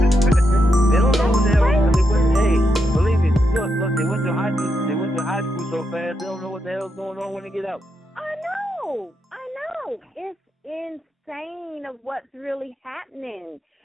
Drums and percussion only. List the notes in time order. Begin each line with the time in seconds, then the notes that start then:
0.12 closed hi-hat
0.22 closed hi-hat
0.32 kick
1.14 snare
1.53 kick
1.94 kick
2.76 snare
2.95 kick
3.36 kick